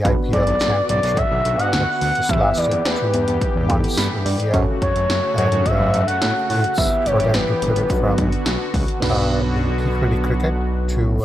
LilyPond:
<<
  \new Staff \with { instrumentName = "Analog synth lead" } { \time 4/4 \key b \minor \tempo 4 = 107 r8 d''4 d''8 e''8. fis''8. fis''8 | e''8 d''8 b'2 r4 | r8 cis''4 cis''8 e''8. fis''8. fis''8 | e''8 cis''8 b'2 r4 |
r1 | }
  \new Staff \with { instrumentName = "FM electric piano" } { \time 4/4 \key b \minor << { r1 | r2. b''8 d''8 | r1 | r1 |
r1 | } \\ { <b d' fis' b'>1 | <b e' g' b'>2~ <b e' g' b'>8 <b e' g' a'>4. | <cis' fis' a' cis''>2. <cis' fis' a' cis''>4 | <b e' g' b'>2 <b d' fis' b'>2 |
<b d' fis' b'>1 | } >> }
  \new Staff \with { instrumentName = "Analog synth pad" } { \time 4/4 \key b \minor << { <d fis'>1 | <e g'>1 | <cis fis'>1 | <e g'>2 <d fis'>2 |
<d b fis'>1 | } \\ { b1~ | b1 | a1 | b1 |
r1 | } >> }
  \new Staff \with { instrumentName = "Analog synth bass" } { \clef bass \time 4/4 \key b \minor b,,16 r16 b,,16 b,,16 b,,16 r16 b,,16 b,,16 r16 b,,16 b,,16 r16 d,16 r16 d,16 r16 | e,16 r16 e,16 e,16 e,16 r16 e,16 e,16 r16 e,16 e,16 r16 g,16 r16 g,16 r16 | fis,16 r16 fis,16 fis,16 fis,16 r16 fis,16 fis,16 r16 fis,16 fis,16 r16 a,16 r16 a,16 r16 | g,,16 r16 g,,16 g,,16 g,,16 r16 g,,16 g,,16 b,,16 b,,16 b,,16 r16 b,,16 r16 cis,16 r16 |
b,,1 | }
  \new DrumStaff \with { instrumentName = "Drums" } \drummode { \time 4/4 <hh bd>8 <hh bd>16 hh16 <hh sn>8 hh16 hh16 <hh bd>8 hh16 hh16 <hh sn>8 hho16 hh16 | <hh bd>8 hh16 hh16 <hh sn>8 hh16 hh16 <hh bd>8 <hh bd>16 hh16 <hh sn>8 hho16 hh16 | <hh bd>8 <hh bd>16 hh16 <hh sn>8 hh16 hh16 <hh bd>8 hh16 hh16 <hh sn>8 hho16 hh16 | <hh bd>8 hh16 hh16 <hh sn>8 hh16 hh16 <hh bd>8 <hh bd>16 hh16 <hh sn>8 <hho bd>16 hh16 |
<cymc sn tomfh>4 r4 r4 r4 | }
>>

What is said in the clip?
IPL championship uh, that just lasted two months in India. And um, it's for them to pivot from uh, the T20 cricket to